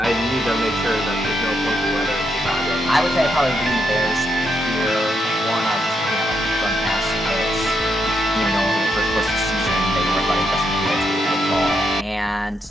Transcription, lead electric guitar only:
X:1
M:6/8
L:1/8
Q:3/8=50
K:Gmix
V:1 name="Lead electric guitar"
e3 g2 e | f3 a2 g | e3 g2 f | e3 a2 g |
d3 e2 d |]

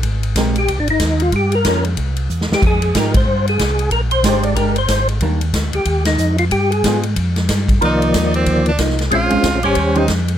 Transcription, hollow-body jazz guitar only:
X:1
M:4/4
L:1/8
Q:"Swing" 1/4=185
K:Cm
V:1 name="Hollow-body jazz guitar"
z2 [A,CGB] z4 z | z2 [F,B,_D] z4 z | z2 [F,A,EG] z4 z | z2 [A,DG]2 [A,DG] z3 |
[E,G,B,D] z6 z | z2 [G,=B,FA] z4 z | z6 [F,B,E] z | z [A,_DF] z3 [E,DGc] z2 |]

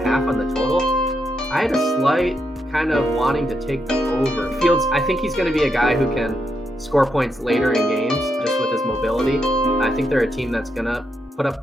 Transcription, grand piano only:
X:1
M:4/4
L:1/8
Q:1/4=125
K:Cm
V:1 name="Grand piano"
[CFAc]6- [CFAc] [CEGB]- | [CEGB]4 [B,EFB]4 | [CEGB]8 | [B,DFA]6- [B,DFA] [CEFGA]- |
[CEFGA]6 [CEFA]2 | [CEFA]8 |]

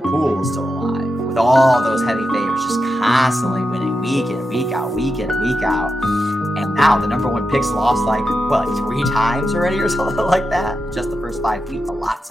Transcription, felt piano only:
X:1
M:4/4
L:1/8
Q:1/4=80
K:F#
V:1 name="Felt piano"
F,, C, A, F C A, C A, | B,, F, D B F D F D | G,, D, G, D B, G, B, G, | C, G, E c G E G E |]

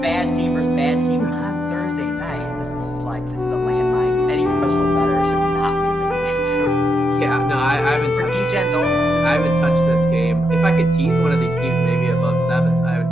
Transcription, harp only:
X:1
M:4/4
L:1/16
Q:1/4=55
K:Em
V:1 name="Harp"
[E,,B,D] G, B, C B, G, B, D B,,, A, B, C B, A, B, D | E,, G, B, C B, G, B, D B,, G, B, C B, G, B, D | E,, E, B, C B, E, B, E B,, E, B, C B, E, B, E |]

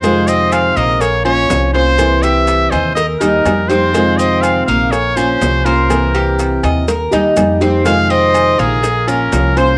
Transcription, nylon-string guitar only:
X:1
M:4/4
L:1/8
Q:1/4=123
K:Fm
V:1 name="Nylon-string guitar"
[C,E,A,CF]4 z [B,DF] [F,B,DF] [B,DF] | [C,=E,B,C=E]4 z [G,B,_EG] [G,B,EG] [G,B,EG] | [C,E,A,CF]4 z [B,DF] [F,B,DF] [B,DF] | [C,=E,B,C=E]4 z [G,B,_EG] [G,B,EG] [G,B,EG] |
[C,E,A,CF]4 z [B,DF] [F,B,DF] [B,DF] |]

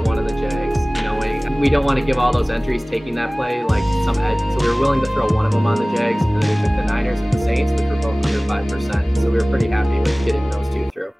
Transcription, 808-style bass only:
X:1
M:4/4
L:1/16
Q:"Swing 16ths" 1/4=66
K:Ab
V:1 name="808-style bass" clef=bass
E,,,3 E,,,4 E,,,3 E,,,2 z4 | A,,,6- A,,, A,,2 z2 A,,2 G,,,3 | D,,6- D,, D,,3 D,,6 |]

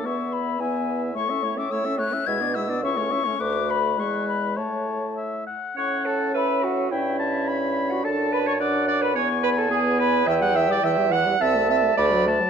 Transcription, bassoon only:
X:1
M:2/4
L:1/8
Q:1/4=106
K:A
V:1 name="Bassoon" clef=bass
E,,4 | A,,4 | B,,2 C,,2 | D,,2 E,,2 |
A,,3 z | A,,4 | =G,,4 | F,,4 |
E,,4 | [K:Em] E,,2 E,,2 | C,,2 D,,2 |]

